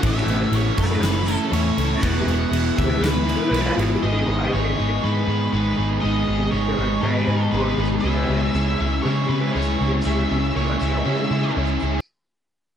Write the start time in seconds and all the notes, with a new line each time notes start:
0.01 A1 A2 E3 A3 C#4 E4, kick, crash
0.06 E5
0.26 A1 A2 E3 A3 E4, crash
0.30 A3 C#4
0.50 A1 A2 E3 A3, crash
0.55 C#4 E4 C#5
0.74 A2 E3 A3, kick, crash
0.78 F#2 B4
1.01 F#1 A2 E3 A3 C#4 E4, snare, crash
1.25 A2 E3 A3 C#4 E4, crash
1.30 A3
1.36 A4
1.51 E2 A2 E3 A3 C#4 E4 C#5, crash
1.76 C#2 A2 E3 C#4 E4, crash
1.80 A3
2.01 E1 E2 B2 E3 G#3 B3 E4 F#5, kick, crash
2.26 E1 E2 B2 E3 B3 E4, crash
2.31 G#3
2.51 E1 E2 B2 E3 G#3 B3, crash
2.56 E4
2.75 D2 E2 B2 E3 E5, kick, crash
3.00 D2 E2 B2 E3 G#3 B3 E4 B4, crash
3.04 snare
3.25 E2 B2 E3 E4, crash
3.30 G#3 B3
3.51 B1 E2 B2 E3 G#3 B3 E4, crash
3.75 G#1 E2 B2 E3 B3 E4
3.79 G#3, crash
4.02 G#1 G#2 D#3 G#3 B3 D#4 G#4 D#5
4.27 G#1 G#3 B3 D#4
4.52 G#1 D#3 G#3 B3 D#4 C#5
4.57 G#4
4.77 G#1 G#2 D#3 G#3 B3 D#4
5.02 G#2 D#3 G#3 B3 D#4 B4
5.07 G#4
5.27 G#2 G#3 B3 D#4 G#4
5.52 G#1 G#2 D#3 G#3 B3 D#4 G#4 B4
5.77 G#1 G#3 B3 D#4 G#4
6.01 G#1 G#2 D#3 G#3 B3 D#4 D#5
6.06 G#4
6.28 G#1 G#3 B3 D#4
6.51 G#1 D#3 G#3 B3 D#4 C#5
6.56 G#4
6.77 G#1 G#2 D#3 G#3 B3 D#4
7.01 G#2 D#3 G#3 B3 D#4 B4
7.07 G#4
7.27 G#2 G#3 B3 D#4 G#4
7.51 G#1 G#2 D#3 G#3 B3 D#4 B4
7.57 G#4
7.78 G#1 G#3 B3 D#4 G#4
8.01 C#2 C#3 G#3 E5
8.05 C#4 E4 G#4
8.29 C#2 G#3 C#4 E4
8.55 C#2 C#3 G#3 C#4 E4 G#4
8.80 C#2 C#3 G#3 C#4 E4
9.02 C#3 C#5
9.06 G#3 C#4 E4 G#4
9.29 C#3 C#4 E4 G#4 B4
9.33 G#3
9.53 C#2 C#3 G#3 C#5
9.57 C#4 E4 G#4
9.79 C#2 C#4 E4 G#4
9.84 G#3
10.04 C#2 C#3 G#3 C#4 E4 G#4 E5
10.29 C#2 G#3 C#4 E4
10.55 C#2 C#3 G#3 C#4 E4 G#4 C#5
10.79 C#2 C#3 G#3 C#4 E4 E5
11.04 C#3 G#3 C#4 E4 G#4
11.29 C#3 G#3 C#4 E4 G#4
11.56 C#2 C#3 G#3 C#4 E4 G#4
11.80 C#2 G#3 C#4 E4 G#4